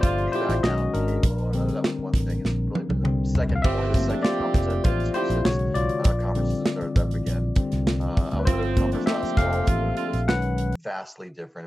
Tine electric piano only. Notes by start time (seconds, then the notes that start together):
Already playing: A#2 F3 A3 C4 F4 G4 D5 E5
0.01 F4 C5
0.32 E4 C5
0.63 D#3 G#3 C#4 F#4 D#5
0.94 D4 A#4
1.53 D3 G3 C4
3.03 D3 G3 C4
3.56 F5
3.62 G4 E5
3.94 F3 A3 A#3 C4
4.23 F4 D5
4.84 F4 C5
5.14 E4 C5
5.45 C#3 D#3 G#3 F#4 C#5
5.74 F4 D5
6.35 D3 G3 C4
7.56 D3 G3 C4
8.39 B4
8.45 F4 C5
8.77 F3 A3 A#3 C4
9.06 G4 E5
9.37 A4 F5
10.28 D#3 G#3 C#4 B4 F#5